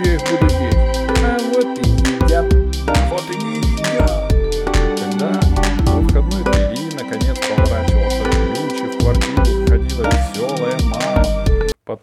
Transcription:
Already playing: string section G3 C4 D4 G5 B5, ambient pad C4 E4 G4 B5
0.04 kick, open hi-hat
0.19 vibraphone C5, closed hi-hat
0.27 clap, closed hi-hat
0.41 808-style bass E2, tine electric piano C4 G4 B4, kick
0.49 open hi-hat
0.72 808-style bass A1, vibraphone C5, kick, closed hi-hat
0.86 vibraphone C5
0.94 open hi-hat
1.09 tine electric piano C4 G4 B4, vibraphone A4, cross-stick, closed hi-hat
1.16 808-style bass A1, clap, closed hi-hat
1.39 open hi-hat
1.53 closed hi-hat
1.61 closed hi-hat
1.76 closed hi-hat
1.84 808-style bass A2, kick, open hi-hat
1.98 808-style bass A1, closed hi-hat
2.06 clap, closed hi-hat
2.21 808-style bass A1, tine electric piano C4 G4 B4, kick
2.28 vibraphone G4, open hi-hat
2.51 808-style bass C2, string section D#3, ambient pad C4 D#4 A#4, kick, closed hi-hat
2.70 string section D6, open hi-hat
2.88 tine electric piano D4 D#4 A#4, vibraphone F5, cross-stick, closed hi-hat
2.92 808-style bass C2, string section A#5, clap, closed hi-hat
3.18 open hi-hat
3.33 closed hi-hat
3.40 closed hi-hat
3.55 closed hi-hat
3.63 kick, open hi-hat
3.77 vibraphone D#5, closed hi-hat
3.85 clap, closed hi-hat
4.00 808-style bass G1, tine electric piano D4 D#4 A#4, kick
4.07 open hi-hat
4.30 808-style bass E1, ambient pad G3 D4 F#5 B5, string section D4, vibraphone A4, kick, closed hi-hat
4.44 vibraphone A4
4.49 string section F#5, open hi-hat
4.56 string section G3
4.67 tine electric piano D4 F#4 G4, cross-stick, closed hi-hat
4.75 808-style bass E1, vibraphone A4, clap, closed hi-hat
4.97 open hi-hat
5.12 closed hi-hat
5.19 closed hi-hat
5.34 closed hi-hat
5.42 808-style bass E2, kick, open hi-hat
5.56 808-style bass E1, tine electric piano D4 F#4 G4, closed hi-hat
5.64 808-style bass G1, clap, closed hi-hat
5.79 vibraphone E4, kick
5.87 808-style bass E2, tine electric piano D4 F#4 G4, vibraphone E4, open hi-hat
6.01 808-style bass G1
6.09 808-style bass A1, ambient pad G3 C4 E4, string section C4, kick, closed hi-hat
6.31 open hi-hat
6.35 string section B5
6.46 tine electric piano C4 G4 B4, vibraphone D5, cross-stick, closed hi-hat
6.54 808-style bass A1, clap, closed hi-hat
6.75 string section G5, open hi-hat
6.91 closed hi-hat
6.99 closed hi-hat
7.13 closed hi-hat
7.21 kick, open hi-hat
7.36 vibraphone C5, closed hi-hat
7.43 clap, closed hi-hat
7.58 808-style bass E2, tine electric piano C4 G4 B4, kick
7.66 open hi-hat
7.88 808-style bass A1, vibraphone C5, kick, closed hi-hat
8.03 vibraphone C5
8.10 open hi-hat
8.25 tine electric piano C4 G4 B4, vibraphone A4, cross-stick, closed hi-hat
8.33 808-style bass A1, clap, closed hi-hat
8.55 open hi-hat
8.70 closed hi-hat
8.78 closed hi-hat
8.92 closed hi-hat
9.00 808-style bass A2, kick, open hi-hat
9.15 808-style bass A1, closed hi-hat
9.22 clap, closed hi-hat
9.37 808-style bass A1, tine electric piano C4 G4 B4, kick
9.45 vibraphone G4, open hi-hat
9.67 808-style bass C2, string section D#3, ambient pad C4 D#4 A#4, kick, closed hi-hat
9.79 string section D6
9.90 open hi-hat
10.04 tine electric piano D4 D#4 A#4, vibraphone F5, cross-stick, closed hi-hat
10.12 808-style bass C2, clap, closed hi-hat
10.31 string section A#5, open hi-hat
10.49 closed hi-hat
10.57 closed hi-hat
10.71 closed hi-hat
10.79 kick, open hi-hat
10.94 vibraphone D#5, closed hi-hat
11.01 clap, closed hi-hat
11.16 808-style bass G1, tine electric piano D4 D#4 A#4, kick
11.24 open hi-hat
11.46 808-style bass E1, string section D4, vibraphone A4, ambient pad F#5 B5, kick, closed hi-hat
11.61 vibraphone A4, cross-stick
11.68 string section G3, open hi-hat

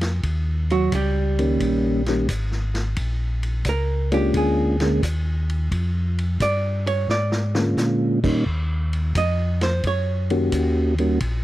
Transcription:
Already playing: tonewheel organ F2
0.01 snare, ride
0.23 tonewheel organ D#2, kick, ride
0.70 hollow-body jazz guitar F#3 F#4, ride
0.92 tonewheel organ C#2, hollow-body jazz guitar G3 G4, kick, hi-hat pedal, ride
1.39 tonewheel organ D#3 G3 A#3 C#4, ride
1.60 tonewheel organ A#1, kick, ride
2.06 tonewheel organ D#3 G3 A#3 C#4 G4, snare, ride
2.29 tonewheel organ G#1, kick, hi-hat pedal, ride
2.52 snare
2.74 snare, ride
2.96 tonewheel organ A#1, kick, ride
3.43 ride
3.65 tonewheel organ C#2, kick, hi-hat pedal, ride
3.69 hollow-body jazz guitar A#4
4.12 tonewheel organ G#3 A#3 C#4 D4 F4, hollow-body jazz guitar G4, ride
4.34 tonewheel organ D2, hollow-body jazz guitar G#4, kick, ride
4.80 tonewheel organ D3 G#3 A#3 C#4 G#4, snare, ride
5.03 tonewheel organ D#2, kick, hi-hat pedal, ride
5.50 ride
5.71 tonewheel organ F2, kick, ride
6.18 ride
6.40 tonewheel organ G2, hollow-body jazz guitar D5, kick, hi-hat pedal, ride
6.87 hollow-body jazz guitar C#5, ride
7.08 tonewheel organ G#2, hollow-body jazz guitar D5, snare
7.32 snare
7.55 tonewheel organ D3 G#3 A#3 C#4 F4, snare
7.77 tonewheel organ A#2, snare, hi-hat pedal
8.23 tonewheel organ D#3 G3 A#3 C#4 D#4, kick, crash
8.46 tonewheel organ D#2, kick
8.93 ride
9.15 tonewheel organ F2, hollow-body jazz guitar D#5, kick, hi-hat pedal, ride
9.61 hollow-body jazz guitar C5, snare, ride
9.84 tonewheel organ F#2, hollow-body jazz guitar C#5, kick, ride
10.30 tonewheel organ D#3 A#3 C#4 F#4 G4, ride
10.52 tonewheel organ D#2, kick, hi-hat pedal, ride
10.98 tonewheel organ D#3 G3 A#3 C#4 F#4, ride
11.20 tonewheel organ A#1, kick, ride

